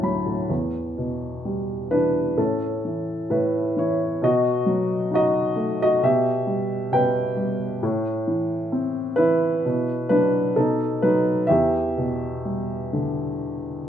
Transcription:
Already playing: D2 A2 D3 F#3 E5 F#5 G5 A5
0.03 F#3 B5
0.26 A2
0.50 E2
0.98 B2
1.45 G3
1.91 E3 D4 B4
2.38 A2 C#4 A4
2.85 E3
3.30 A2 E4 B4
3.76 E3 E4 C#5
4.22 B2 F#4 D#5
4.66 F#3
5.11 D#4 F#4
5.15 D#5
5.56 A3
5.82 F#4 D#5
6.03 B2 G4 E5
6.47 G3
6.92 B2 B4 G5
7.37 G3
7.83 A2
8.27 E3
8.72 C4
9.16 E3 E4 B4
9.65 B2
10.09 F#3 D4 B4
10.56 B2 D#4 A4
11.02 F#3 D#4 B4
11.47 E2 G4 E5
11.97 B2
12.45 G3
12.93 D3

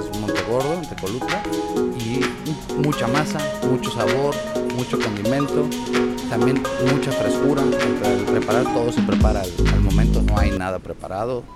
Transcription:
Already playing: G#5, riser
0.05 cabasa
0.13 open hi-hat, cabasa
0.28 D#4 E4 G#4 B4 C#5, closed hi-hat, cabasa
0.36 C#5, clap, closed hi-hat, cabasa
0.51 cabasa
0.60 F#5, open hi-hat, cabasa
0.74 cabasa
0.83 closed hi-hat, cabasa
0.98 finger snap, open hi-hat, cabasa
1.06 open hi-hat, cabasa
1.21 D#4 E4 G#4 B4 G#5, cabasa
1.30 clap, closed hi-hat, cabasa
1.45 D#4 E4 G#4 B4, finger snap, cabasa
1.52 open hi-hat, cabasa
1.68 cabasa
1.76 B3 F#4 G#4 A#4 A#5, closed hi-hat, cabasa
1.92 cabasa
2.00 open hi-hat, cabasa
2.14 B3 F#4 G#4 A#4, closed hi-hat, cabasa
2.23 clap, closed hi-hat, cabasa
2.38 cabasa
2.46 open hi-hat, cabasa
2.61 cabasa
2.69 B3 F#4 G#4 A#4, closed hi-hat, cabasa
2.84 finger snap, cabasa
2.92 C#5, open hi-hat, cabasa, high woodblock
3.07 B3 F#4 G#4 A#4, open hi-hat, cabasa
3.15 clap, closed hi-hat, cabasa
3.30 finger snap, cabasa
3.39 D#5, open hi-hat, cabasa
3.54 cabasa
3.62 B3 F#4 G#4 A#4, closed hi-hat, cabasa
3.77 cabasa
3.86 open hi-hat, cabasa, high woodblock
4.00 B3 F#4 G#4 A#4 C#5, closed hi-hat, cabasa
4.09 clap, closed hi-hat, cabasa
4.23 cabasa
4.32 D#5, open hi-hat, cabasa
4.47 D#5, cabasa
4.55 B3 F#4 G#4 A#4, closed hi-hat, cabasa
4.70 finger snap, open hi-hat, cabasa
4.79 open hi-hat, cabasa
4.93 B3 F#4 G#4 A#4, cabasa, high woodblock
5.02 clap, closed hi-hat, cabasa
5.17 finger snap, cabasa
5.25 C#5, open hi-hat, cabasa
5.40 C#5, cabasa, high woodblock
5.48 B3 F#4 G#4 A#4, closed hi-hat, cabasa
5.63 cabasa
5.72 open hi-hat, cabasa
5.86 B3 F#4 G#4 A#4, closed hi-hat, cabasa
5.95 B3 F#4 G#4 A#4, clap, closed hi-hat, cabasa
6.09 cabasa
6.18 open hi-hat, cabasa
6.32 B3 F#4 G#4 A#4, cabasa
6.41 B3 F#4 G#4 A#4, closed hi-hat, cabasa
6.56 finger snap, cabasa
6.65 C#5, open hi-hat, cabasa, high woodblock
6.79 B3 F#4 G#4 A#4, open hi-hat, cabasa
6.88 B3 F#4 G#4 A#4, clap, closed hi-hat, cabasa
7.03 finger snap, cabasa
7.11 D#5, open hi-hat, cabasa
7.25 B3 F#4 G#4 A#4, cabasa
7.34 B3 F#4 G#4 A#4, closed hi-hat, cabasa
7.49 cabasa
7.58 B3 F#4 G#4 A#4, open hi-hat, cabasa, high woodblock
7.72 C#5, finger snap, closed hi-hat, cabasa
7.81 B3 F#4 G#4 A#4 C#5, clap, closed hi-hat, cabasa
7.96 cabasa
8.04 B3 F#4 G#4 A#4 F#5, open hi-hat, cabasa
8.19 closed hi-hat, cabasa
8.27 B3 F#4 G#4 A#4, closed hi-hat, cabasa
8.42 finger snap, open hi-hat, cabasa
8.51 B3 F#4 G#4 A#4, open hi-hat, cabasa
8.65 G#5, cabasa, high woodblock
8.97 snare
9.12 snare
9.21 B3 F#4 G#4 A#4, kick, closed hi-hat, crash, cabasa
9.35 cabasa
9.44 open hi-hat, cabasa
9.57 G#1 B3 F#4 G#4 A#4, closed hi-hat, cabasa
9.67 clap, closed hi-hat, cabasa
9.82 cabasa
9.90 G#1, open hi-hat, cabasa
10.04 cabasa
10.14 closed hi-hat, cabasa
10.28 finger snap, cabasa
10.37 D#2 C#5, kick, open hi-hat, cabasa, high woodblock
10.52 B3 F#4 G#4 A#4, open hi-hat, cabasa

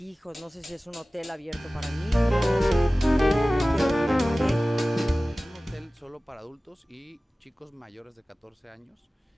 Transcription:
0.35 closed hi-hat
0.64 closed hi-hat
0.93 closed hi-hat
1.23 closed hi-hat
1.53 D#2, ride
1.82 hi-hat pedal, ride
2.12 A#1 A#3 D5, ride
2.31 G#3 C5
2.42 G3 B4, cross-stick, hi-hat pedal, ride
2.59 E1 G3 A#4, snare
2.71 F1 F3 G#4, ride
2.89 G#2 C4
3.01 C3 D#4, hi-hat pedal, ride
3.19 D#3 G4, ride
3.31 A#1 D3 G#4, ride
3.49 D3 F#4
3.60 C#3 E4, cross-stick, hi-hat pedal, ride
3.70 D2
3.77 C#2 A#2 C#4, snare, ride
3.89 D#2 A#2 D4, ride
4.07 G#2 C4
4.19 G2 A#3, hi-hat pedal, ride
4.37 G#2 C4, ride
4.49 A#2 D4, ride
4.78 cross-stick, hi-hat pedal, ride
4.96 snare
5.08 D#2, ride
5.37 E2, hi-hat pedal, ride
5.55 ride
5.67 A#1, ride
5.96 cross-stick, hi-hat pedal, ride
6.06 D#2
6.14 E2, ride

